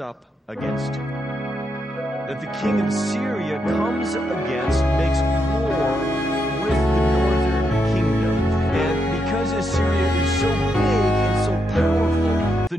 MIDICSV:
0, 0, Header, 1, 5, 480
1, 0, Start_track
1, 0, Key_signature, 4, "minor"
1, 0, Tempo, 675676
1, 433, Time_signature, 6, 3, 24, 8
1, 9002, End_track
2, 0, Start_track
2, 0, Title_t, "Grand piano"
2, 0, Program_c, 0, 0
2, 392, Note_on_c, 0, 59, 44
2, 408, Note_on_c, 0, 61, 45
2, 421, Note_on_c, 0, 64, 43
2, 422, Note_on_c, 0, 37, 44
2, 422, Note_on_c, 0, 49, 43
2, 430, Note_on_c, 0, 68, 41
2, 450, Note_on_c, 0, 73, 52
2, 568, Control_c, 0, 64, 127
2, 1388, Note_off_c, 0, 73, 0
2, 1390, Note_on_c, 0, 76, 42
2, 1396, Note_on_c, 0, 71, 36
2, 1506, Note_on_c, 0, 78, 43
2, 1509, Note_off_c, 0, 76, 0
2, 1509, Note_on_c, 0, 73, 36
2, 1512, Note_off_c, 0, 71, 0
2, 1741, Note_off_c, 0, 78, 0
2, 1743, Note_off_c, 0, 73, 0
2, 1750, Note_on_c, 0, 80, 44
2, 1753, Note_on_c, 0, 75, 42
2, 1832, Note_off_c, 0, 59, 0
2, 1840, Note_off_c, 0, 61, 0
2, 1846, Note_off_c, 0, 64, 0
2, 1847, Note_off_c, 0, 37, 0
2, 1847, Note_off_c, 0, 49, 0
2, 1851, Note_off_c, 0, 68, 0
2, 1854, Note_on_c, 0, 56, 49
2, 1862, Note_on_c, 0, 61, 46
2, 1863, Note_on_c, 0, 63, 46
2, 1865, Note_on_c, 0, 44, 45
2, 1867, Note_on_c, 0, 32, 48
2, 1871, Note_on_c, 0, 66, 46
2, 1881, Note_on_c, 0, 72, 46
2, 1890, Control_c, 0, 64, 0
2, 1927, Note_off_c, 0, 72, 0
2, 1927, Note_on_c, 0, 73, 57
2, 1984, Note_off_c, 0, 80, 0
2, 1986, Note_off_c, 0, 75, 0
2, 2009, Control_c, 0, 64, 127
2, 2566, Note_off_c, 0, 56, 0
2, 2567, Note_off_c, 0, 44, 0
2, 2568, Note_off_c, 0, 32, 0
2, 2577, Note_on_c, 0, 56, 53
2, 2584, Note_on_c, 0, 62, 46
2, 2587, Note_off_c, 0, 66, 0
2, 2590, Note_on_c, 0, 52, 50
2, 2592, Note_off_c, 0, 73, 0
2, 2593, Note_on_c, 0, 40, 51
2, 2594, Note_off_c, 0, 61, 0
2, 2594, Note_off_c, 0, 63, 0
2, 2594, Note_on_c, 0, 64, 49
2, 2598, Note_on_c, 0, 66, 48
2, 2602, Note_on_c, 0, 73, 56
2, 2612, Control_c, 0, 64, 0
2, 2721, Control_c, 0, 64, 127
2, 3290, Note_off_c, 0, 52, 0
2, 3291, Note_off_c, 0, 40, 0
2, 3296, Note_off_c, 0, 64, 0
2, 3298, Note_on_c, 0, 61, 71
2, 3307, Note_on_c, 0, 64, 66
2, 3308, Note_on_c, 0, 49, 56
2, 3311, Note_off_c, 0, 56, 0
2, 3315, Note_off_c, 0, 62, 0
2, 3320, Note_on_c, 0, 67, 59
2, 3322, Note_off_c, 0, 66, 0
2, 3324, Note_off_c, 0, 73, 0
2, 3332, Control_c, 0, 64, 0
2, 3367, Note_on_c, 0, 68, 73
2, 3368, Note_off_c, 0, 67, 0
2, 3439, Control_c, 0, 64, 127
2, 3885, Note_off_c, 0, 61, 0
2, 3889, Note_off_c, 0, 64, 0
2, 3919, Note_off_c, 0, 68, 0
2, 4008, Note_off_c, 0, 49, 0
2, 4023, Note_on_c, 0, 61, 60
2, 4039, Note_on_c, 0, 63, 46
2, 4048, Note_on_c, 0, 66, 65
2, 4085, Note_on_c, 0, 64, 60
2, 4088, Note_off_c, 0, 63, 0
2, 4606, Note_off_c, 0, 61, 0
2, 4619, Note_off_c, 0, 66, 0
2, 4637, Note_off_c, 0, 64, 0
2, 4744, Note_on_c, 0, 61, 74
2, 4751, Note_on_c, 0, 49, 58
2, 4753, Note_on_c, 0, 64, 67
2, 4767, Note_on_c, 0, 69, 75
2, 4773, Control_c, 0, 64, 0
2, 4895, Control_c, 0, 64, 127
2, 5326, Note_off_c, 0, 61, 0
2, 5331, Note_off_c, 0, 64, 0
2, 5337, Note_off_c, 0, 69, 0
2, 5447, Note_off_c, 0, 49, 0
2, 5464, Note_on_c, 0, 61, 64
2, 5474, Note_on_c, 0, 64, 57
2, 5487, Note_on_c, 0, 69, 69
2, 6044, Note_off_c, 0, 61, 0
2, 6049, Note_off_c, 0, 64, 0
2, 6056, Note_off_c, 0, 69, 0
2, 6174, Note_on_c, 0, 61, 69
2, 6188, Note_on_c, 0, 66, 64
2, 6199, Note_on_c, 0, 69, 68
2, 6210, Control_c, 0, 64, 0
2, 6245, Note_off_c, 0, 69, 0
2, 6246, Note_on_c, 0, 70, 81
2, 6322, Control_c, 0, 64, 127
2, 6758, Note_off_c, 0, 61, 0
2, 6765, Note_off_c, 0, 66, 0
2, 6794, Note_off_c, 0, 70, 0
2, 6899, Note_on_c, 0, 61, 62
2, 6909, Note_on_c, 0, 66, 59
2, 6920, Note_on_c, 0, 73, 68
2, 7479, Note_off_c, 0, 61, 0
2, 7484, Note_off_c, 0, 66, 0
2, 7489, Note_off_c, 0, 73, 0
2, 7620, Note_on_c, 0, 60, 68
2, 7634, Note_on_c, 0, 44, 62
2, 7635, Note_on_c, 0, 63, 64
2, 7643, Control_c, 0, 64, 0
2, 7643, Note_on_c, 0, 68, 84
2, 7775, Control_c, 0, 64, 127
2, 8197, Note_off_c, 0, 60, 0
2, 8205, Note_off_c, 0, 63, 0
2, 8209, Note_off_c, 0, 68, 0
2, 8322, Note_off_c, 0, 44, 0
2, 8333, Note_on_c, 0, 56, 63
2, 8343, Note_on_c, 0, 59, 53
2, 8345, Note_on_c, 0, 62, 57
2, 8346, Note_on_c, 0, 52, 62
2, 8350, Note_on_c, 0, 64, 57
2, 8360, Control_c, 0, 64, 0
2, 8361, Note_on_c, 0, 71, 68
2, 8496, Control_c, 0, 64, 127
2, 8912, Note_off_c, 0, 56, 0
2, 8917, Note_off_c, 0, 59, 0
2, 8918, Note_off_c, 0, 62, 0
2, 8920, Note_off_c, 0, 64, 0
2, 8926, Note_off_c, 0, 71, 0
2, 9002, Note_off_c, 0, 52, 0
2, 9002, End_track
3, 0, Start_track
3, 0, Title_t, "Saxophone section"
3, 0, Program_c, 1, 65
3, 2594, Note_on_c, 1, 56, 50
3, 2601, Note_on_c, 1, 59, 49
3, 2606, Note_on_c, 1, 64, 64
3, 3057, Note_off_c, 1, 64, 0
3, 3075, Note_on_c, 1, 66, 75
3, 3291, Note_off_c, 1, 56, 0
3, 3295, Note_off_c, 1, 59, 0
3, 3320, Note_off_c, 1, 66, 0
3, 3326, Note_on_c, 1, 68, 101
3, 3327, Note_on_c, 1, 64, 80
3, 3328, Note_on_c, 1, 61, 72
3, 3805, Note_off_c, 1, 68, 0
3, 4017, Note_off_c, 1, 64, 0
3, 4018, Note_off_c, 1, 61, 0
3, 4048, Note_on_c, 1, 61, 74
3, 4049, Note_on_c, 1, 64, 81
3, 4051, Note_on_c, 1, 68, 105
3, 4737, Note_off_c, 1, 61, 0
3, 4737, Note_off_c, 1, 64, 0
3, 4739, Note_off_c, 1, 68, 0
3, 4752, Note_on_c, 1, 57, 76
3, 4755, Note_on_c, 1, 66, 101
3, 4756, Note_on_c, 1, 61, 77
3, 5448, Note_off_c, 1, 57, 0
3, 5449, Note_off_c, 1, 66, 0
3, 5450, Note_off_c, 1, 61, 0
3, 5475, Note_on_c, 1, 64, 87
3, 5481, Note_on_c, 1, 57, 66
3, 5484, Note_on_c, 1, 61, 64
3, 5949, Note_on_c, 1, 66, 80
3, 5957, Note_off_c, 1, 64, 0
3, 6170, Note_off_c, 1, 57, 0
3, 6172, Note_off_c, 1, 61, 0
3, 6194, Note_off_c, 1, 66, 0
3, 6197, Note_on_c, 1, 68, 94
3, 6202, Note_on_c, 1, 61, 67
3, 6648, Note_off_c, 1, 68, 0
3, 6889, Note_off_c, 1, 61, 0
3, 6911, Note_on_c, 1, 68, 110
3, 6913, Note_on_c, 1, 61, 78
3, 7602, Note_off_c, 1, 68, 0
3, 7603, Note_off_c, 1, 61, 0
3, 7632, Note_on_c, 1, 66, 108
3, 7635, Note_on_c, 1, 63, 83
3, 7638, Note_on_c, 1, 60, 75
3, 8233, Note_off_c, 1, 60, 0
3, 8233, Note_off_c, 1, 63, 0
3, 8233, Note_off_c, 1, 66, 0
3, 8354, Note_on_c, 1, 56, 64
3, 8355, Note_on_c, 1, 59, 69
3, 8359, Note_on_c, 1, 64, 92
3, 8832, Note_off_c, 1, 64, 0
3, 8841, Note_on_c, 1, 66, 78
3, 9002, Note_off_c, 1, 56, 0
3, 9002, Note_off_c, 1, 59, 0
3, 9002, Note_off_c, 1, 66, 0
3, 9002, End_track
4, 0, Start_track
4, 0, Title_t, "Tonewheel organ"
4, 0, Program_c, 2, 16
4, 437, Note_on_c, 2, 59, 46
4, 437, Note_on_c, 2, 73, 50
4, 439, Note_on_c, 2, 68, 39
4, 440, Note_on_c, 2, 64, 42
4, 1854, Note_off_c, 2, 59, 0
4, 1854, Note_off_c, 2, 73, 0
4, 1855, Note_off_c, 2, 68, 0
4, 1856, Note_off_c, 2, 64, 0
4, 1875, Note_on_c, 2, 56, 50
4, 1879, Note_on_c, 2, 66, 47
4, 1880, Note_on_c, 2, 63, 43
4, 1885, Note_on_c, 2, 73, 58
4, 2586, Note_off_c, 2, 73, 0
4, 2590, Note_off_c, 2, 66, 0
4, 2591, Note_off_c, 2, 56, 0
4, 2595, Note_on_c, 2, 73, 59
4, 2599, Note_on_c, 2, 56, 54
4, 2599, Note_on_c, 2, 66, 51
4, 2600, Note_on_c, 2, 62, 50
4, 2602, Note_on_c, 2, 64, 48
4, 2603, Note_off_c, 2, 63, 0
4, 2838, Note_on_c, 2, 78, 53
4, 3064, Note_off_c, 2, 78, 0
4, 3087, Note_on_c, 2, 74, 49
4, 3309, Note_off_c, 2, 74, 0
4, 3320, Note_off_c, 2, 73, 0
4, 3322, Note_off_c, 2, 56, 0
4, 3322, Note_off_c, 2, 66, 0
4, 3323, Note_off_c, 2, 62, 0
4, 3324, Note_off_c, 2, 64, 0
4, 3334, Note_on_c, 2, 68, 60
4, 3335, Note_on_c, 2, 52, 55
4, 3337, Note_on_c, 2, 56, 50
4, 3342, Note_on_c, 2, 61, 47
4, 4740, Note_off_c, 2, 52, 0
4, 4740, Note_off_c, 2, 68, 0
4, 4742, Note_off_c, 2, 56, 0
4, 4744, Note_off_c, 2, 61, 0
4, 4756, Note_on_c, 2, 52, 57
4, 4758, Note_on_c, 2, 57, 51
4, 4759, Note_on_c, 2, 69, 61
4, 4760, Note_on_c, 2, 61, 52
4, 6167, Note_off_c, 2, 52, 0
4, 6168, Note_off_c, 2, 57, 0
4, 6169, Note_off_c, 2, 61, 0
4, 6169, Note_off_c, 2, 69, 0
4, 6207, Note_on_c, 2, 61, 52
4, 6208, Note_on_c, 2, 69, 51
4, 6209, Note_on_c, 2, 54, 62
4, 6210, Note_on_c, 2, 58, 52
4, 6249, Note_off_c, 2, 69, 0
4, 6254, Note_on_c, 2, 70, 65
4, 7609, Note_off_c, 2, 61, 0
4, 7610, Note_off_c, 2, 54, 0
4, 7610, Note_off_c, 2, 58, 0
4, 7632, Note_off_c, 2, 70, 0
4, 7639, Note_on_c, 2, 51, 63
4, 7642, Note_on_c, 2, 68, 66
4, 7646, Note_on_c, 2, 56, 55
4, 7648, Note_on_c, 2, 59, 42
4, 7684, Note_on_c, 2, 60, 50
4, 7686, Note_off_c, 2, 59, 0
4, 8343, Note_off_c, 2, 68, 0
4, 8350, Note_on_c, 2, 59, 54
4, 8351, Note_on_c, 2, 68, 65
4, 8352, Note_on_c, 2, 62, 53
4, 8353, Note_off_c, 2, 51, 0
4, 8354, Note_on_c, 2, 52, 65
4, 8356, Note_off_c, 2, 56, 0
4, 8375, Note_off_c, 2, 60, 0
4, 9002, Note_off_c, 2, 52, 0
4, 9002, Note_off_c, 2, 59, 0
4, 9002, Note_off_c, 2, 62, 0
4, 9002, Note_off_c, 2, 68, 0
4, 9002, End_track
5, 0, Start_track
5, 0, Title_t, "Fingered electric bass"
5, 0, Program_c, 3, 33
5, 3323, Note_on_c, 3, 37, 87
5, 4041, Note_off_c, 3, 37, 0
5, 4041, Note_on_c, 3, 32, 89
5, 4520, Note_off_c, 3, 32, 0
5, 4520, Note_on_c, 3, 36, 83
5, 4742, Note_off_c, 3, 36, 0
5, 4754, Note_on_c, 3, 37, 104
5, 5448, Note_off_c, 3, 37, 0
5, 5477, Note_on_c, 3, 33, 90
5, 5929, Note_off_c, 3, 33, 0
5, 5957, Note_on_c, 3, 29, 86
5, 6178, Note_off_c, 3, 29, 0
5, 6197, Note_on_c, 3, 30, 100
5, 6887, Note_off_c, 3, 30, 0
5, 6917, Note_on_c, 3, 28, 89
5, 7366, Note_off_c, 3, 28, 0
5, 7397, Note_on_c, 3, 31, 79
5, 7615, Note_off_c, 3, 31, 0
5, 7635, Note_on_c, 3, 32, 105
5, 8322, Note_off_c, 3, 32, 0
5, 8353, Note_on_c, 3, 28, 85
5, 8801, Note_off_c, 3, 28, 0
5, 8831, Note_on_c, 3, 32, 72
5, 9002, Note_off_c, 3, 32, 0
5, 9002, End_track
0, 0, End_of_file